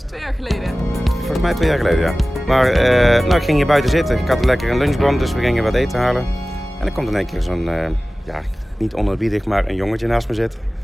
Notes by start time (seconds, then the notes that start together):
0.50 A#1 C3 G#3 A#3 C4 C#4 G#4 A#4 A#5 C6 C#6, kick, cabasa
0.66 C#3 A#3, kick, cabasa
0.79 F3, high conga
0.94 G#3 A#3, high bongo, cabasa
1.07 C3 A#4 C5, kick, cabasa
1.23 C#3 F3, cabasa
1.35 F3 G#4, high bongo
1.51 G#3 A#3, cabasa
1.62 D#2 C#3 F#3 C#4 F4 G#4 A#4 F5 G#5 C#6, kick, cabasa
1.79 D#3, cabasa
1.92 F3 G#4, high bongo
2.07 F#3 D#4, cabasa
2.20 C#3, kick, cabasa
2.35 D#3 A#3, high bongo, cabasa
2.48 F3 A#4
2.63 F#3, low conga, cabasa
2.75 F#2 C#3 F#3 C#4 D#4 F#4 A#4 C#5 D#5 A#5 C#6, kick, cabasa
2.91 D#3 F#4, high bongo, cabasa
3.04 F#3, high conga
3.19 A#3 F#4, cabasa
3.31 C#3 F#5, kick, high bongo, cabasa
3.47 D#3 C#4, cabasa
3.60 F#3
3.75 A#3 F#4, cabasa
3.86 D#2 C#3 F#3 C#4 F4 G#4 A#4 D#5 F5 G#5, kick, high bongo, cabasa
4.03 D#3, cabasa
4.16 F3 G#4
4.31 F#3 D#4, high bongo, cabasa
4.44 C#3, kick, cabasa
4.59 D#3 A#3, cabasa
4.72 F3 A#4
4.87 F#3, high bongo, low conga, cabasa
4.98 D#2 C#3 F#3 C#4 D#4 F4 G#4 F5 G#5 C#6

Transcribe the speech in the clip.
Twee jaar geleden. Volgens mij twee jaar geleden, ja. Maar nou, ik ging hier buiten zitten. Ik had lekker een lunchbon, dus we gingen wat eten halen. En dan komt in één keer zo'n, ja, niet onerbiedig, maar een jongetje naast me zitten.